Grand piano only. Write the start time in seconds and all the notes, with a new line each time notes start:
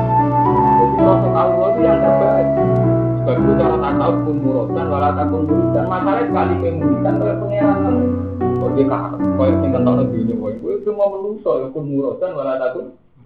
0.19 D4
0.45 F#4
0.98 E4
1.25 F#4
1.78 E4
2.04 C#4
2.57 F#4
2.83 E4
3.36 E4
3.63 F#4
3.90 D4
4.42 D4
4.69 F#4
5.22 D4
5.49 E4
6.01 D4
6.28 F#4
6.81 D4
7.08 E4
7.61 D4
7.87 B3
8.41 F#4
8.67 D4
9.20 D4
9.46 E4
9.73 B3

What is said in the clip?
Jadi ngerasa kaulah itu yang terbaik. Sebab itu cara tasawuf kun murodan wala takun muridan. Masalahnya sekali ke muridan kaya pangeran lain. Kok dia kahar? Kaya sing ngentokno dunya wae. Kowe cuma menuso ya kun murodan wala takun.